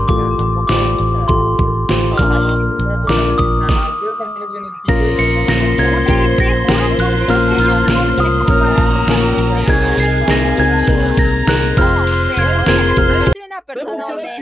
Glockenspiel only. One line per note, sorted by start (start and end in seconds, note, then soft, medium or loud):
0.08 0.66 D6 medium
0.67 1.30 D6 medium
1.28 2.14 C6 medium
2.18 3.11 F6 loud
3.07 3.36 D6 medium
3.38 4.54 D#6 medium
4.89 5.20 A#6 loud
5.19 5.49 C#7 loud
5.49 5.80 A#6 loud
5.79 6.40 G#6 loud
6.40 6.95 A#6 loud
7.00 7.27 F#6 medium
7.30 7.43 F6 medium
7.60 8.15 F6 loud
8.20 8.33 D#6 medium
8.51 9.35 F6 medium
9.70 9.99 G#6 loud
10.00 10.27 C7 loud
10.31 10.60 A#6 loud
10.60 11.20 G#6 loud
11.19 11.32 A#6 loud
11.49 11.79 F#6 loud
11.78 12.33 F6 medium
12.38 12.67 G#6 medium
12.68 12.81 G#6 medium
12.98 13.33 F6 medium